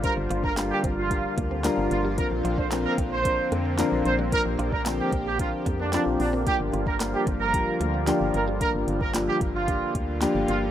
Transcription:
Already playing: supersaw synth D3 F3 G3 A#3 F4
0.03 synth keys G3 D4 F4 C5, horn section A#4, kick, closed hi-hat
0.17 fm bass G1, muted clean electric guitar stroke
0.30 fm bass G1, clean electric guitar F4, closed hi-hat
0.44 clean electric guitar D4, horn section A#4, kick
0.57 synth keys G3 D4 F4 A#4, snare, clap, closed hi-hat
0.71 horn section G4
0.84 fm bass G1, clean electric guitar C4, kick, closed hi-hat
0.98 horn section F4
1.10 synth keys G3 D4 F4 A#4, muted clean electric guitar stroke, kick, closed hi-hat
1.38 fm bass D2, clean electric guitar A#3, kick, closed hi-hat
1.51 clean electric guitar C4
1.64 synth keys G3 D4 F4 A#4, clean electric guitar A#3, snare, clap, closed hi-hat
1.78 fm bass G1
1.91 fm bass G1, horn section F4, muted clean electric guitar stroke, closed hi-hat
2.05 clean electric guitar G3
2.18 synth keys F3 C4 D4 A#4, supersaw synth C4, horn section A#4, kick, closed hi-hat
2.31 fm bass A#1, muted clean electric guitar stroke
2.45 fm bass A#1, clean electric guitar F4, closed hi-hat
2.58 clean electric guitar D4, horn section C5, kick
2.71 synth keys F3 C4 D4 A#4, snare, clap, closed hi-hat
2.85 horn section A#4
2.98 fm bass A#1, clean electric guitar C4, kick, closed hi-hat
3.12 horn section C5
3.25 synth keys F3 C4 D4 A#4, muted clean electric guitar stroke, kick, closed hi-hat
3.52 fm bass F2, clean electric guitar A#3, closed hi-hat
3.65 clean electric guitar C4
3.78 synth keys F3 C4 D4 A#4, clean electric guitar A#3, snare, clap, closed hi-hat
3.92 fm bass A#1
4.05 fm bass A#1, horn section C5, muted clean electric guitar stroke, closed hi-hat
4.19 clean electric guitar G3
4.32 synth keys F3 C4 D4 A#4, supersaw synth G4, horn section A#4, kick, closed hi-hat
4.46 fm bass A#1, muted clean electric guitar stroke
4.59 fm bass A#1, clean electric guitar F4, closed hi-hat
4.72 clean electric guitar D4, horn section A#4, kick
4.86 synth keys F3 C4 D4 A#4, snare, clap, closed hi-hat
5.00 horn section G4
5.12 fm bass A#1, clean electric guitar C4, kick, closed hi-hat
5.26 horn section G4
5.39 synth keys F3 C4 D4 A#4, horn section F4, muted clean electric guitar stroke, kick, closed hi-hat
5.66 fm bass F2, clean electric guitar A#3, kick, closed hi-hat
5.80 clean electric guitar A#3, horn section D4
5.93 synth keys F3 C4 D4 F4, clean electric guitar D4, horn section D4, snare, clap, closed hi-hat
6.06 fm bass A#1
6.20 fm bass A#1, horn section D4, muted clean electric guitar stroke, open hi-hat
6.33 clean electric guitar C4
6.46 supersaw synth D3 G3 F4, synth keys F3 A#3 D4 G4, horn section G4, kick, closed hi-hat
6.60 fm bass G1, muted clean electric guitar stroke
6.73 fm bass G1, clean electric guitar F4, closed hi-hat
6.87 clean electric guitar D4, horn section A#4, kick
7.00 synth keys F3 A#3 D4 A#4, snare, clap, closed hi-hat
7.13 horn section G4
7.27 fm bass G1, clean electric guitar C4, kick, closed hi-hat
7.40 horn section A#4
7.54 synth keys F3 A#3 D4 G4, muted clean electric guitar stroke, kick, closed hi-hat
7.81 fm bass D2, clean electric guitar A#3, closed hi-hat
7.94 clean electric guitar C4
8.07 synth keys F3 A#3 D4 G4, clean electric guitar A#3, snare, clap, closed hi-hat
8.21 fm bass G1
8.34 fm bass G1, horn section A#4, muted clean electric guitar stroke, closed hi-hat
8.48 clean electric guitar G3
8.61 synth keys F3 A#3 D4 A#4, horn section A#4, kick, closed hi-hat
8.74 fm bass G1
8.88 fm bass G1, closed hi-hat
9.01 horn section A#4, kick
9.14 synth keys F3 A#3 D4 F4, snare, clap, closed hi-hat
9.28 horn section G4
9.41 fm bass G1, kick, closed hi-hat
9.54 horn section F4
9.68 synth keys F3 A#3 D4 G4, kick, closed hi-hat
9.95 fm bass D2, kick, closed hi-hat
10.21 synth keys F3 A#3 D4 G4, snare, clap, closed hi-hat
10.35 fm bass G1
10.48 fm bass G1, horn section F4, closed hi-hat

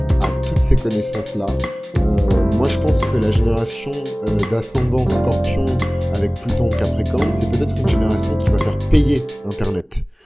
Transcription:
Already playing: upright piano C3 F3 G#3 D#4, vibraphone C5
0.09 picked electric bass C2, kick, closed hi-hat
0.22 cross-stick, closed hi-hat
0.43 closed hi-hat
0.56 kick, closed hi-hat
0.78 closed hi-hat
0.91 vibraphone C5, closed hi-hat
1.13 vibraphone C#5, cross-stick, closed hi-hat
1.26 vibraphone C5, closed hi-hat
1.48 picked electric bass C2, closed hi-hat
1.60 closed hi-hat
1.64 cross-stick
1.83 closed hi-hat
1.93 picked electric bass C#2, upright piano F3 G#3 C4, kick, closed hi-hat
1.98 upright piano F4
2.18 kick, closed hi-hat
2.28 picked electric bass F1, upright piano G3 A3, kick, closed hi-hat
2.34 upright piano C4 E4
2.52 closed hi-hat
2.65 vibraphone C5, closed hi-hat
2.88 picked electric bass G1, kick, closed hi-hat
3.00 cross-stick, closed hi-hat
3.22 closed hi-hat
3.35 vibraphone A4, kick, closed hi-hat
3.57 closed hi-hat
3.70 closed hi-hat
3.93 closed hi-hat
4.06 closed hi-hat
4.27 picked electric bass A1, closed hi-hat
4.39 closed hi-hat
4.43 cross-stick
4.62 closed hi-hat
4.75 picked electric bass F#1, cross-stick, closed hi-hat
4.98 closed hi-hat
5.06 picked electric bass F1, upright piano G3 A3, closed hi-hat
5.11 upright piano C4 F4, vibraphone D5
5.32 closed hi-hat
5.44 vibraphone C5, closed hi-hat
5.67 picked electric bass F1, closed hi-hat
5.80 cross-stick, closed hi-hat
6.01 closed hi-hat
6.15 closed hi-hat
6.36 closed hi-hat
6.49 picked electric bass E1, vibraphone C5, closed hi-hat
6.71 vibraphone D5, cross-stick, closed hi-hat
6.84 picked electric bass E1, vibraphone E5, closed hi-hat
7.06 closed hi-hat
7.16 picked electric bass F1, upright piano G3 A3 C4, closed hi-hat
7.21 upright piano E4, cross-stick
7.27 upright piano F4
7.41 closed hi-hat
7.53 picked electric bass F#1, closed hi-hat
7.76 closed hi-hat
7.84 upright piano G3 A3, closed hi-hat
7.89 picked electric bass F1, upright piano C4, kick
7.93 upright piano E4
8.10 closed hi-hat
8.23 vibraphone C5, closed hi-hat
8.46 picked electric bass G1, kick, closed hi-hat
8.58 cross-stick, closed hi-hat
8.80 closed hi-hat
8.94 vibraphone A4, kick, closed hi-hat
9.15 closed hi-hat
9.29 closed hi-hat
9.51 closed hi-hat
9.64 closed hi-hat

